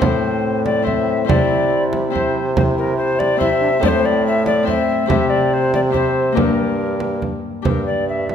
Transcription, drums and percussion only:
0.02 frame drum
0.66 frame drum
0.87 frame drum
1.29 frame drum
1.93 frame drum
2.15 frame drum
2.57 frame drum
3.20 frame drum
3.41 frame drum
3.83 frame drum
4.46 frame drum
4.67 frame drum
5.10 frame drum
5.74 frame drum
5.94 frame drum
6.37 frame drum
7.00 frame drum
7.22 frame drum
7.65 frame drum
8.29 frame drum

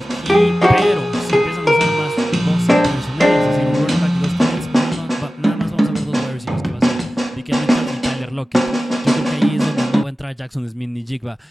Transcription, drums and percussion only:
0.09 snare, ride
0.26 ride
0.78 hi-hat pedal, ride
1.13 snare, ride
1.29 ride
1.81 hi-hat pedal, ride
2.17 snare
2.33 ride
2.69 snare
2.84 hi-hat pedal, ride
3.20 ride
3.73 snare
3.89 snare, hi-hat pedal, ride
4.24 kick, ride
4.40 snare
4.57 kick
4.74 snare
4.91 kick, hi-hat pedal
5.09 snare
5.44 high tom
5.61 kick
5.79 high tom
5.95 kick, hi-hat pedal
6.13 snare
6.47 floor tom
6.65 kick
6.82 snare
6.99 kick, hi-hat pedal
7.17 snare
7.52 snare
7.69 snare
7.86 snare
8.03 snare, hi-hat pedal
8.55 snare
8.73 snare
8.90 snare
9.07 snare, hi-hat pedal
9.25 snare
9.42 high tom
9.59 snare
9.77 snare
9.94 high tom

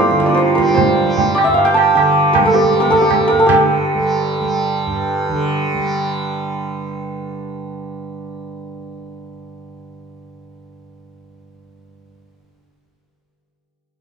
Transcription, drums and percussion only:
0.00 tabla te
0.11 tabla te
0.20 tabla ke
0.29 tabla te
0.38 tabla te
0.48 tabla te
0.58 tabla ke
0.68 tabla te
0.78 tabla tin, tabla ge
1.18 tabla tin, tabla ge
1.38 tabla na
1.58 tabla tin
1.77 tabla na
1.97 tabla na
2.35 tabla na, tabla ge
2.54 tabla te
2.64 tabla ge
2.73 tabla te
2.82 tabla te
2.92 tabla ke
3.02 tabla te
3.11 tabla na, tabla ge
3.30 tabla te
3.49 tabla na, tabla ge

